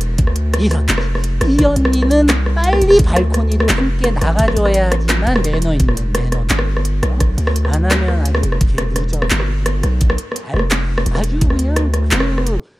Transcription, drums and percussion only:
0.01 closed hi-hat
0.18 kick, closed hi-hat
0.27 cross-stick
0.36 closed hi-hat
0.54 cross-stick, closed hi-hat
0.71 cross-stick, closed hi-hat
0.89 clap, closed hi-hat
0.98 cross-stick
1.15 cross-stick
1.24 closed hi-hat
1.41 cross-stick, closed hi-hat
1.59 kick, cross-stick, closed hi-hat
1.76 closed hi-hat
1.85 cross-stick
1.93 closed hi-hat
2.02 cross-stick
2.11 closed hi-hat
2.29 cross-stick, clap, closed hi-hat
2.46 cross-stick
2.64 closed hi-hat
2.73 cross-stick
2.81 closed hi-hat
2.90 cross-stick
2.99 kick, closed hi-hat
3.16 cross-stick, closed hi-hat
3.34 cross-stick, closed hi-hat
3.52 closed hi-hat
3.60 cross-stick
3.69 clap, closed hi-hat
3.78 cross-stick
4.04 cross-stick, closed hi-hat
4.21 cross-stick, closed hi-hat
4.39 kick, closed hi-hat
4.48 cross-stick
4.57 closed hi-hat
4.66 cross-stick
4.74 closed hi-hat
4.92 cross-stick, closed hi-hat
5.09 cross-stick, clap, closed hi-hat
5.27 closed hi-hat
5.36 cross-stick
5.44 closed hi-hat
5.53 cross-stick
5.62 closed hi-hat
5.80 kick, closed hi-hat
5.89 cross-stick
5.97 closed hi-hat
6.15 cross-stick, closed hi-hat
6.32 cross-stick, closed hi-hat
6.50 clap, closed hi-hat
6.59 cross-stick
6.77 cross-stick
6.85 closed hi-hat
7.03 cross-stick, closed hi-hat
7.20 kick, cross-stick, closed hi-hat
7.38 closed hi-hat
7.47 cross-stick
7.56 closed hi-hat
7.65 cross-stick
7.73 closed hi-hat
7.91 cross-stick, clap, closed hi-hat
8.08 cross-stick
8.25 closed hi-hat
8.35 cross-stick
8.43 closed hi-hat
8.52 cross-stick
8.61 kick, closed hi-hat
8.78 cross-stick, closed hi-hat
8.96 cross-stick, closed hi-hat
9.13 closed hi-hat
9.22 cross-stick
9.30 clap, closed hi-hat
9.40 cross-stick
9.66 cross-stick, closed hi-hat
9.83 cross-stick, closed hi-hat
10.01 kick, closed hi-hat
10.10 cross-stick
10.18 closed hi-hat
10.32 cross-stick
10.36 closed hi-hat
10.54 cross-stick
10.56 cross-stick
10.59 cross-stick
10.71 cross-stick, clap, closed hi-hat
10.98 cross-stick
11.06 closed hi-hat
11.15 cross-stick
11.24 closed hi-hat
11.41 kick, closed hi-hat
11.50 cross-stick
11.59 closed hi-hat
11.76 cross-stick, closed hi-hat
11.94 cross-stick, closed hi-hat
12.11 clap, closed hi-hat
12.20 cross-stick
12.38 cross-stick
12.47 closed hi-hat

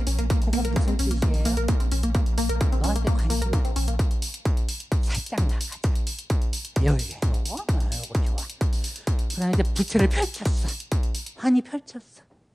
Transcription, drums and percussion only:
0.07 open hi-hat
0.19 closed hi-hat
0.30 kick, closed hi-hat
0.42 closed hi-hat
0.53 open hi-hat
0.65 closed hi-hat
0.76 kick, closed hi-hat
0.88 closed hi-hat
0.99 open hi-hat
1.11 closed hi-hat
1.22 kick, closed hi-hat
1.34 open hi-hat
1.45 open hi-hat
1.57 closed hi-hat
1.68 kick, closed hi-hat
1.80 closed hi-hat
1.92 open hi-hat
2.03 closed hi-hat
2.15 kick, closed hi-hat
2.26 closed hi-hat
2.38 open hi-hat
2.49 closed hi-hat
2.61 kick, closed hi-hat
2.72 closed hi-hat
2.84 open hi-hat
2.96 closed hi-hat
3.07 kick, closed hi-hat
3.19 closed hi-hat
3.30 open hi-hat
3.42 closed hi-hat
3.53 kick, closed hi-hat
3.65 closed hi-hat
3.76 open hi-hat
3.88 closed hi-hat
3.99 kick, closed hi-hat
4.11 closed hi-hat
4.22 open hi-hat
4.34 closed hi-hat
4.45 kick, closed hi-hat
4.57 closed hi-hat
4.69 open hi-hat
4.80 closed hi-hat
4.92 kick, closed hi-hat
5.03 open hi-hat
5.15 open hi-hat
5.26 closed hi-hat
5.38 kick, closed hi-hat
5.49 closed hi-hat
5.61 open hi-hat
5.72 closed hi-hat
5.84 kick, closed hi-hat
5.95 closed hi-hat
6.07 open hi-hat
6.19 closed hi-hat
6.30 kick, closed hi-hat
6.42 closed hi-hat
6.53 open hi-hat
6.65 closed hi-hat
6.76 kick, closed hi-hat
6.88 closed hi-hat
6.99 open hi-hat
7.11 closed hi-hat
7.22 kick, closed hi-hat
7.34 closed hi-hat
7.46 open hi-hat
7.57 closed hi-hat
7.69 kick, closed hi-hat
7.80 closed hi-hat
7.92 open hi-hat
8.03 closed hi-hat
8.15 kick, closed hi-hat
8.26 closed hi-hat
8.38 open hi-hat
8.50 closed hi-hat
8.61 kick, closed hi-hat
8.73 open hi-hat
8.84 open hi-hat
8.96 closed hi-hat
9.07 kick, closed hi-hat
9.19 closed hi-hat
9.30 open hi-hat
9.42 closed hi-hat
9.53 kick, closed hi-hat
9.65 closed hi-hat
9.76 open hi-hat
9.88 closed hi-hat
9.99 kick, closed hi-hat
10.11 closed hi-hat
10.22 open hi-hat
10.34 closed hi-hat
10.45 kick, closed hi-hat
10.57 open hi-hat
10.68 open hi-hat
10.80 closed hi-hat
10.92 kick, closed hi-hat
11.03 closed hi-hat
11.15 open hi-hat
11.26 closed hi-hat

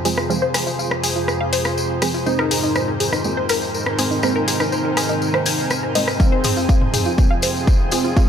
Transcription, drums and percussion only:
0.05 open hi-hat, tambourine
0.17 cross-stick, tambourine
0.30 tambourine
0.54 cross-stick, open hi-hat, tambourine
0.67 tambourine
0.79 tambourine
0.91 cross-stick
1.04 open hi-hat, tambourine
1.16 tambourine
1.28 cross-stick, tambourine
1.53 open hi-hat, tambourine
1.65 cross-stick, tambourine
1.78 tambourine
2.02 cross-stick, open hi-hat, tambourine
2.14 tambourine
2.26 tambourine
2.39 cross-stick
2.51 open hi-hat, tambourine
2.63 tambourine
2.75 cross-stick, tambourine
3.00 open hi-hat, tambourine
3.13 cross-stick, tambourine
3.24 tambourine
3.49 cross-stick, open hi-hat, tambourine
3.62 tambourine
3.74 tambourine
3.86 cross-stick
3.99 open hi-hat, tambourine
4.11 tambourine
4.23 cross-stick, tambourine
4.48 open hi-hat, tambourine
4.60 cross-stick, tambourine
4.72 tambourine
4.97 cross-stick, open hi-hat, tambourine
5.09 tambourine
5.22 tambourine
5.34 cross-stick
5.46 open hi-hat, tambourine
5.59 tambourine
5.70 cross-stick, tambourine
5.95 open hi-hat, tambourine
6.08 cross-stick, tambourine
6.20 kick, tambourine
6.44 mid tom, open hi-hat, tambourine
6.56 tambourine
6.69 kick, tambourine
6.81 mid tom
6.94 mid tom, open hi-hat, tambourine
7.05 tambourine
7.18 kick, tambourine
7.42 open hi-hat, tambourine
7.56 tambourine
7.67 kick, tambourine
7.91 open hi-hat, tambourine
8.05 tambourine
8.17 kick, tambourine

